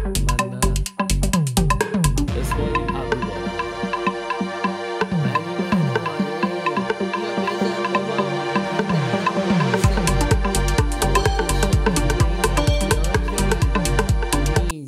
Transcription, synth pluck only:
0.05 G3
0.39 G3
0.62 G3
0.99 G3
1.23 G3
1.57 G4
1.70 G3
1.81 G3
2.18 D4
2.28 G3
2.65 G3
2.88 G3
3.22 G3
3.46 G3
3.83 G3
4.06 G3
4.40 G3
4.64 G3
5.01 G3
5.25 G3
5.59 G3
5.82 G3
6.19 G3
6.43 G3
6.77 G3
7.00 G3
7.37 G3
7.61 G3
7.95 G3
8.18 G3
8.55 G3
8.79 G3
9.13 G3
9.37 G3
9.74 G3
9.84 G3
10.21 D4
10.44 G3
10.78 D4
11.02 G3
11.39 D4
11.63 G3
11.97 D4
12.20 G3
12.57 D4
12.81 G3
13.15 D4
13.38 G3
13.75 D4
13.99 G3
14.33 D4
14.56 G3

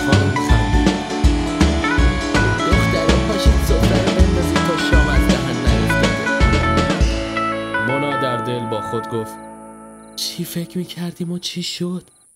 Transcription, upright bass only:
0.12 G2
0.35 muted upright bass stroke
0.50 A2
0.73 muted upright bass stroke
0.87 F#2
1.09 muted upright bass stroke
1.23 E2
1.47 muted upright bass stroke
1.60 D2
1.83 muted upright bass stroke
1.98 B1
2.20 muted upright bass stroke
2.34 G#1
2.57 muted upright bass stroke
2.72 A1
2.94 muted upright bass stroke
3.08 B1
3.30 muted upright bass stroke
3.45 C#2
3.68 muted upright bass stroke
3.80 A1
4.04 muted upright bass stroke
4.19 E2
4.78 muted upright bass stroke
4.93 B1
5.51 muted upright bass stroke
5.67 A1
6.26 muted upright bass stroke
6.40 E1
7.00 A1

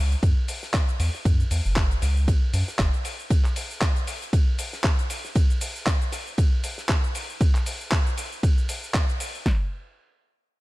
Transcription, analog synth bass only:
Already playing: C#2
0.23 F#2
1.00 E2
1.25 F#2
1.51 E2
1.65 F#1
2.02 C#2
2.53 F#2
2.79 F#1

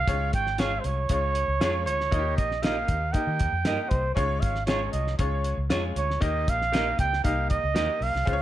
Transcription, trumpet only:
Already playing: F5
0.34 G5
0.60 F5
0.80 C5
0.85 C#5
1.86 C#5
2.36 D#5
2.63 F5
3.12 G5
3.89 C5
4.15 C#5
4.40 F5
4.67 C#5
4.92 D#5
5.18 C#5
5.97 C#5
6.22 D#5
6.49 F5
7.00 G5
7.24 F5
7.50 D#5
8.03 F5

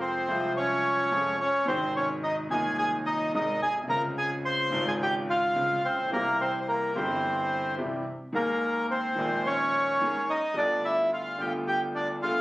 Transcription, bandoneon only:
0.00 C4 C5
0.57 C#4 C#5
1.41 C#4 C#5
1.68 C4 C5
1.96 C#4 C#5
2.23 D#4 D#5
2.51 G#4 G#5
2.79 G#4 G#5
3.06 D#4 D#5
3.35 D#4 D#5
3.62 G#4 G#5
3.90 A#4 A#5
4.18 G#4 G#5
4.45 C5 C6
4.88 G#4 G#5
5.03 G4 G5
5.30 F4 F5
5.85 C4 C5
6.12 A#3 A#4
6.41 C4 C5
6.61 C5
6.68 A#3 A#4
6.96 C4 C5
8.35 A#3 A#4
8.91 C4 C5
9.47 C#4 C#5
10.30 D#4 D#5
10.57 D4 D5
10.84 E4 E5
11.13 F4 F5
11.40 G4 G5
11.67 G4 G5
11.95 D4 D5
12.22 F4 F5

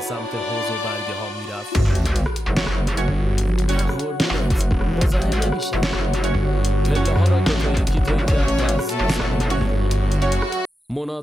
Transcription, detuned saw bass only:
3.07 G1
3.69 F#1
4.71 E1
6.34 G1
6.95 F#1
7.16 F#2
7.87 F#1
9.60 G1
10.22 F#1

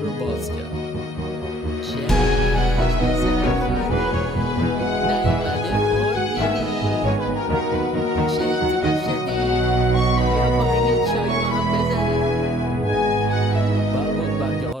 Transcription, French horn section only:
2.11 G#4
2.56 F#4
2.79 E4
3.01 D#4
3.47 C#4
3.61 B3
3.77 A#3
3.89 B3
4.12 C#4
4.35 B3
4.82 F#4
5.26 E4
5.42 F#4
5.56 G#4
5.69 G#4
6.16 F#4
6.37 E4
6.59 D#4
7.04 C#4
7.21 B3
7.35 A#3
7.49 A#3
7.73 B3
7.95 A#3
8.38 F#4
8.83 D#4
9.07 D#4
9.29 F#4
9.96 C#5
10.16 B4
10.62 A#4
11.07 G#4
11.29 C#5
11.52 B4
11.97 G#4
12.86 G#4
13.31 F#4
13.52 E4
13.77 D#4
14.22 C#4
14.43 D#4
14.67 F#4

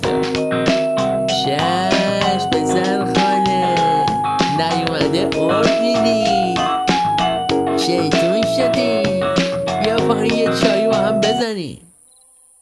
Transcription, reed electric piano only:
0.03 D#3 B3 F#4 A#4
0.09 C4
2.52 C4 D#4 F#4 A#4
5.00 C#4 E4 G#4 A#4
7.49 C#4 E4 G#4 A#4
9.97 D#3 C4 F#4 A#4

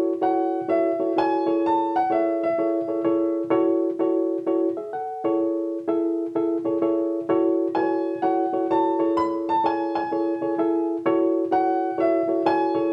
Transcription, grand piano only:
0.23 F#5
0.69 E5
1.18 G#5
1.66 A5
1.96 F#5
2.12 E5
2.43 E5
7.75 G#5
8.22 F#5
8.71 A5
9.17 B5
9.49 A5
9.66 G#5
9.95 G#5
11.52 F#5
12.00 E5
12.46 G#5

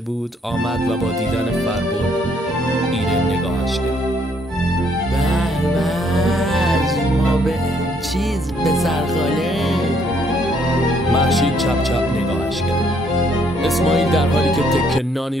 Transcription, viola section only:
0.52 C4 F4
0.77 C4 F4
1.02 C4 F4
1.27 C4 F4
1.52 A#3 G4
1.76 A#3 G4
2.00 A#3 G4
2.25 A#3 G4
2.50 C4 A#4
2.99 C4 A4
3.50 C4 G4
4.77 C4 F4
5.26 C4 F4
5.76 A#3 G4
6.24 A#3 G4
6.73 C4 A#4
7.25 C4 A#4
7.78 C4 A4
8.04 D4
8.30 C4
8.56 F3 C4
8.81 G#3
9.07 F3 C4
9.32 G#3
9.57 F3 C#4
9.81 G3 A#3
10.05 F3 C#4
10.30 G3 A#3
10.54 E3 C4
10.78 G3 A#3
11.03 F3 C4
11.29 G#3
11.53 E3 C4
11.79 G3 E4
12.04 E3 C4
12.30 G3 E4
12.56 F3 C4
12.81 G#3
13.07 F3 C4
13.31 G#3
13.57 F3 C#4
13.81 G3 A#3
14.07 F3 C#4
14.31 G3 A#3
14.56 E3 C4
14.80 G3 A#3

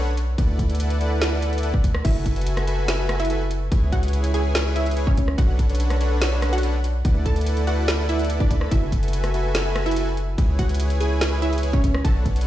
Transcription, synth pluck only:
2.05 E4 E5
3.20 E4 E5
3.92 F#4 F#5
4.34 G#4 G#5
4.76 E4 E5
5.07 C#4 C#5
5.38 F#4 F#5
6.53 F#4 F#5
7.26 A4 A5
7.67 F#4 F#5
8.09 E4 E5
8.40 D4 D5
8.71 E4 E5
9.86 E4 E5
10.59 F#4 F#5
11.01 G#4 G#5
11.42 E4 E5
11.73 C#4 C#5
12.05 A4 A5

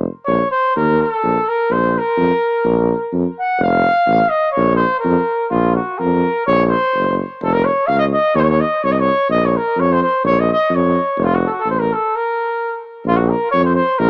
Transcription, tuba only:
0.27 A#1
0.76 D#2
1.23 A#1
1.70 A#1
2.17 F2
2.64 A#1
3.12 F2
3.59 F1
4.07 A1
4.57 A#1
5.05 F2
5.51 A#1
6.00 F2
6.47 A#1
6.95 F#1
7.42 F1
7.89 C#2
8.35 D#2
8.83 C2
9.29 A#1
9.76 F2
10.24 A#1
10.70 F2
11.18 F1
11.65 A1
13.05 A#1
13.54 F2
13.99 A#1

